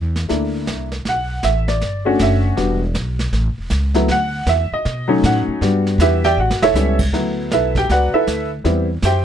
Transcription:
Already playing: E2
0.16 snare
0.28 D2 A3 A#3 D4 E4, brush sweep, snare
0.67 C2, snare, hi-hat pedal
0.92 snare
1.05 B1 F#5, brush sweep, snare
1.43 A1 E5, snare, hi-hat pedal
1.68 D5, snare
1.81 G1, brush sweep, snare
2.05 A3 C#4 D4 F#4
2.19 F#1 E5, snare, hi-hat pedal
2.56 E1 G3 B3 D4 F#4, brush sweep, snare
2.95 B1, snare, hi-hat pedal
3.19 snare
3.32 A1, brush sweep, snare
3.46 G1
3.58 E1
3.70 C#2, snare, hi-hat pedal
3.94 F#3 A3 B3 E4, snare
4.08 D2 F#5, brush sweep, snare
4.46 E2 E5, snare, hi-hat pedal
4.72 D#5, muted upright bass stroke
4.85 B2, brush sweep, snare
5.08 F#3 A3 C#4 D#4
5.23 A2 F#5, snare, hi-hat pedal
5.48 muted upright bass stroke
5.61 G2 G3 B3 D4 F#4, brush sweep, snare
5.87 snare
5.98 E2 E4 G4 B4 E5, snare, hi-hat pedal
6.24 G4 D5 E5 G5, snare
6.37 A1 F#4 F#5
6.51 snare
6.62 E1 E4 A4 C#5 E5, snare
6.74 C#2 G3 B3 C#4 E4, snare, hi-hat pedal
6.99 kick, crash
7.12 D2 F#3 A3 B3 E4, brush sweep, snare
7.51 B1 E4 A4 B4 E5, snare, hi-hat pedal
7.75 G4 G5, kick, snare
7.89 C#2 F#4 B4 D5 F#5, brush sweep, snare
8.14 E4 A4 B4 E5, muted upright bass stroke
8.27 D2, snare, hi-hat pedal
8.64 E2 G3 B3 C4 E4, brush sweep, snare
9.02 F#2 G4 C5 E5 G5, snare, hi-hat pedal

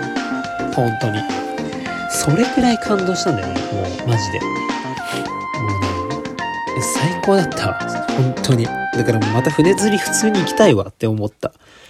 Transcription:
Already playing: D4 F4 G4 A#4 G5
0.03 A#3, closed hi-hat
0.16 C3 A#3 F5, snare, clap
0.31 C3
0.44 muted clean electric guitar stroke, kick, closed hi-hat
0.59 C2 C4 D4 F4 G4 A#4, closed hi-hat
0.73 G1 G5, muted clean electric guitar stroke, kick, closed hi-hat
1.01 G1 D#4, closed hi-hat
1.16 D4, closed hi-hat
1.29 G2 D4 F4 A4 B4, muted clean electric guitar stroke, snare, clap
1.36 C5
1.44 closed hi-hat
1.58 D#2 A#3, closed hi-hat
1.72 E1 C4, kick, closed hi-hat
1.86 F1 F4 F5, kick, closed hi-hat
2.14 F1 D#4 G4 A#4 C5, muted clean electric guitar stroke, kick, closed hi-hat
2.29 A#3, closed hi-hat
2.42 F2 A#3 G5, snare, clap
2.58 F2
2.71 F5, muted clean electric guitar stroke, kick, closed hi-hat
2.85 G1 C4 D#4 G4 A#4 C5, closed hi-hat
2.99 A#1, muted clean electric guitar stroke, kick, closed hi-hat
3.14 A#1, closed hi-hat
3.27 D#4, closed hi-hat
3.42 C2 C4, closed hi-hat
3.55 G#1 D#4 F4 G#4 C5, muted clean electric guitar stroke, snare, clap
3.71 A#1
3.84 C4, open hi-hat
3.99 C2 D#4, kick, closed hi-hat
4.12 C2 C4 A#5, kick, closed hi-hat
4.40 C2 D4 F4 G4 A#4 C6, muted clean electric guitar stroke, closed hi-hat
4.56 A#3, closed hi-hat
4.69 C3 A#3 A#5, snare, clap
4.84 C3
4.97 F5, muted clean electric guitar stroke, kick, closed hi-hat
5.12 C2 C4 D4 F4 G4 A#4, closed hi-hat
5.25 G1 C6, muted clean electric guitar stroke, kick, closed hi-hat
5.41 closed hi-hat
5.54 G1 D#4, closed hi-hat
5.68 D4, closed hi-hat
5.82 G2 D4 F4 A4 C5, muted clean electric guitar stroke, snare, clap
5.97 closed hi-hat
6.10 D#2 A#3, closed hi-hat
6.25 E1 C4, kick, closed hi-hat
6.39 F1 F4 A#5, kick, closed hi-hat
6.54 closed hi-hat
6.66 F1 D#4 G4 A#4 C5 C6, muted clean electric guitar stroke, closed hi-hat
6.82 A#3, closed hi-hat
6.95 F2 A#3 A#5, snare, clap
7.10 F2
7.23 G5, muted clean electric guitar stroke, kick, closed hi-hat
7.38 G1 C4 D#4 G4 A#4 C5, closed hi-hat
7.52 A#1 F5, muted clean electric guitar stroke, kick, closed hi-hat
7.80 A#1 F4, closed hi-hat
7.95 D#4, closed hi-hat
8.08 A#2 D#4 F4 G#4 C5, muted clean electric guitar stroke, snare, clap
8.23 closed hi-hat
8.37 G2 A#3, closed hi-hat
8.51 B1 C4, kick, closed hi-hat
8.65 C2 C4 G5, kick, closed hi-hat
8.93 C2 D4 F4 G4 A#4, muted clean electric guitar stroke, closed hi-hat
9.08 A#3, closed hi-hat
9.21 C3 A#3 A#5, snare, clap
9.37 C3
9.50 muted clean electric guitar stroke, kick, closed hi-hat
9.64 C2 C4 D4 F4 G4 A#4, closed hi-hat
9.78 G1 G5, muted clean electric guitar stroke, kick, closed hi-hat
10.06 G1 D#4, closed hi-hat
10.21 D4, closed hi-hat
10.34 G2 D4 F4 A4 C5 A5, muted clean electric guitar stroke, snare, clap
10.49 closed hi-hat
10.63 D#2 A#3, closed hi-hat

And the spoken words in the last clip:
本当に。それくらい感動したんだよね、もう、マジで。もうね、最高だったわ。本当に。だからもうまた船釣り普通に行きたいわって思った。